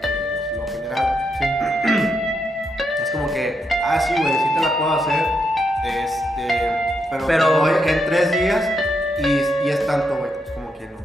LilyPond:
\new Staff \with { instrumentName = "Lead electric guitar" } { \time 4/4 \key d \minor \tempo 4 = 65 d''4 g''8 f''8 e''4 d''8. r16 | f''8 a''8 bes''8 a''8 g''4 f''8. r16 | cis''8 d''8 e''8 d''8 cis''4. r8 | }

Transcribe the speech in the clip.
que es lo general, Sí. es como que, ah, sí, güey, sí te la puedo hacer, este, pero, Pero- voy en tres días y, y es tanto, güey. Es como que no